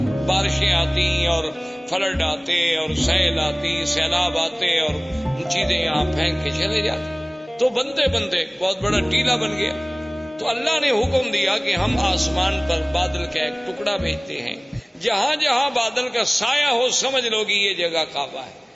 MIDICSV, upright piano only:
0, 0, Header, 1, 2, 480
1, 0, Start_track
1, 0, Tempo, 740741
1, 36, Time_signature, 4, 2, 24, 8
1, 9600, End_track
2, 0, Start_track
2, 0, Title_t, "Upright piano"
2, 0, Program_c, 0, 0
2, 0, Control_c, 0, 64, 127
2, 1, Note_on_c, 0, 49, 72
2, 18, Note_on_c, 0, 59, 64
2, 35, Note_on_c, 0, 63, 68
2, 44, Control_c, 0, 64, 0
2, 52, Note_on_c, 0, 52, 63
2, 70, Note_on_c, 0, 73, 86
2, 178, Control_c, 0, 64, 127
2, 1913, Note_off_c, 0, 49, 0
2, 1921, Note_off_c, 0, 59, 0
2, 1925, Note_on_c, 0, 50, 67
2, 1930, Note_off_c, 0, 63, 0
2, 1938, Note_off_c, 0, 52, 0
2, 1943, Note_on_c, 0, 60, 68
2, 1947, Note_off_c, 0, 73, 0
2, 1959, Note_on_c, 0, 64, 65
2, 1963, Control_c, 0, 64, 0
2, 1976, Note_on_c, 0, 65, 61
2, 1993, Note_on_c, 0, 74, 85
2, 2086, Control_c, 0, 64, 127
2, 3389, Note_off_c, 0, 74, 0
2, 3403, Note_on_c, 0, 81, 53
2, 3533, Note_off_c, 0, 81, 0
2, 3535, Note_on_c, 0, 77, 64
2, 3630, Note_off_c, 0, 77, 0
2, 3637, Note_on_c, 0, 74, 68
2, 3770, Note_off_c, 0, 74, 0
2, 3777, Note_on_c, 0, 72, 66
2, 3835, Note_off_c, 0, 50, 0
2, 3844, Note_off_c, 0, 60, 0
2, 3847, Note_on_c, 0, 51, 65
2, 3852, Note_off_c, 0, 64, 0
2, 3860, Note_off_c, 0, 65, 0
2, 3865, Note_on_c, 0, 58, 58
2, 3882, Note_on_c, 0, 65, 53
2, 3885, Control_c, 0, 64, 0
2, 3899, Note_on_c, 0, 66, 56
2, 3915, Note_on_c, 0, 73, 61
2, 3981, Control_c, 0, 64, 127
2, 4005, Note_off_c, 0, 72, 0
2, 5752, Note_off_c, 0, 51, 0
2, 5762, Note_on_c, 0, 51, 63
2, 5765, Note_off_c, 0, 58, 0
2, 5773, Note_off_c, 0, 65, 0
2, 5780, Note_on_c, 0, 58, 59
2, 5782, Note_off_c, 0, 66, 0
2, 5790, Note_off_c, 0, 73, 0
2, 5795, Note_on_c, 0, 65, 58
2, 5813, Note_on_c, 0, 66, 62
2, 5831, Note_on_c, 0, 70, 70
2, 7673, Note_off_c, 0, 51, 0
2, 7682, Note_off_c, 0, 58, 0
2, 7690, Note_off_c, 0, 65, 0
2, 7691, Note_on_c, 0, 49, 64
2, 7699, Note_off_c, 0, 66, 0
2, 7708, Note_off_c, 0, 70, 0
2, 7708, Note_on_c, 0, 59, 59
2, 7725, Control_c, 0, 64, 0
2, 7726, Note_on_c, 0, 63, 57
2, 7743, Note_on_c, 0, 52, 53
2, 7759, Note_on_c, 0, 73, 70
2, 7848, Control_c, 0, 64, 127
2, 9598, Note_off_c, 0, 49, 0
2, 9600, Note_off_c, 0, 52, 0
2, 9600, Note_off_c, 0, 59, 0
2, 9600, Note_off_c, 0, 63, 0
2, 9600, Note_off_c, 0, 73, 0
2, 9600, End_track
0, 0, End_of_file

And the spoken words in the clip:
بارشیں آتی اور فلڈ آتے اور سیل آتی، سیلاب آتے اور چیزیں یہاں پھینک کے چلے جاتے۔ تو بنتے بنتے بہت بڑا ٹیلا بن گیا۔ تو اللہ نے حکم دیا کہ ہم آسمان پر بادل کا ایک ٹکڑا بھیجتے ہیں۔ جہاں جہاں بادل کا سایہ ہو، سمجھ لو گی یہ جگہ کعبہ ہے۔